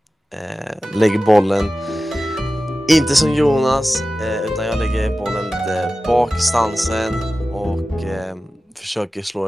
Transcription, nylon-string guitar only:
\new Staff \with { instrumentName = "Nylon-string guitar" } { \time 6/8 \key e \minor \tempo 4. = 76 r2. | e8 <d' e' g'>8 <d' e' g'>8 b,8 <d' e' g'>8 <d' e' g'>8 | a8 <g' a' c''>8 <g' a' c''>8 e8 <g' a' c''>8 <g' a' c''>8 | b8 <a' b' dis''>8 <a' b' dis''>8 fis8 <a' b' dis''>8 <a' b' dis''>8 |
e8 <e' g' b'>8 <e' g' b'>8 b,8 <e' g' b'>8 <e' g' b'>8 | <e, b, e b gis' e''>8 r2 r8 | }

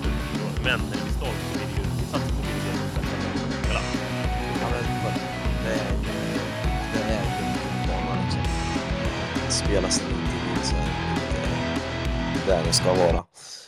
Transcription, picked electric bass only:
\new Staff \with { instrumentName = "Picked electric bass" } { \clef bass \time 4/4 \key fis \minor \tempo 4 = 200 d,8 d,8 d,8 d,8 d,4 dis,8 e,,8 | e,,8 e,,8 e,,8 e,,8 e,,8 e,,8 e,,8 g,,8 | g,,8 g,,8 g,,8 g,,8 fis,,4 fis,,8 cis,8 | \key e \major b,,8 b,,8 b,,8 b,8 a,,8 b,8 b,,8 a,,8 |
b,,8 b,,8 b,,8 b,,8 a,,8 b,,8 b,,8 a,,8 | a,,8 a,,8 a,,8 a,8 fis,,8 a,8 a,,8 fis,,8 | b,,8 b,,8 b,,8 b,,8 a,,8 b,,8 b,,8 b,,8 | e,,4 e,,4 e,,8 e,8 e,,4 |
e,,8 e,,8 e,4 e,,8 e,,8 c,8 cis,8 | e,,4 e,,4 e,,8 e,8 e,,4 | e,,8 e,,8 e,4 e,,8 e,,8 e,,8 cis,8 | }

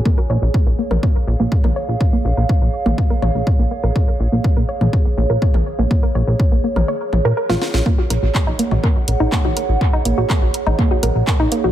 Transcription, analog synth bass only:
\new Staff \with { instrumentName = "Analog synth bass" } { \clef bass \time 4/4 \key bes \minor \tempo 4 = 123 r8 bes,,16 bes,,16 r16 bes,,16 r16 bes,,16 r8 bes,,16 bes,,16 r16 bes,,16 r16 bes,,16 | r8 bes,,16 bes,,16 r16 bes,,16 r16 bes,,16 r8 bes,,16 bes,,16 r16 bes,,16 r16 bes,,16 | r8 bes,,16 bes,,16 r16 bes,,16 r16 bes,,16 r8 bes,,16 bes,,16 r16 bes,,16 r16 bes,,16 | r8 bes,,16 bes,,16 r16 bes,,16 r16 bes,,16 r8 bes,,16 bes,16 r16 bes,,16 r16 bes,,16 |
r8 bes,,16 bes,,16 r16 bes,,16 r16 bes,,16 r8 bes,,16 bes,,16 r16 bes,,16 r16 bes,,16 | r8 bes,,16 bes,,16 r16 bes,,16 r16 bes,,16 r8 bes,,16 bes,,16 r16 bes,,16 r16 bes,,16 | }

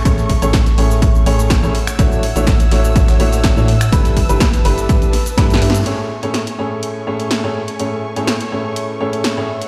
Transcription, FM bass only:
\new Staff \with { instrumentName = "FM bass" } { \clef bass \time 4/4 \key a \major \tempo 4 = 124 a,,8. a,,8. a,,4 a,,8. a,,16 r8 | a,,8. a,,8. a,,4 a,,8. a,8. | g,,8. g,,8. g,,4 r8 g,8 g,8 | r1 |
r1 | }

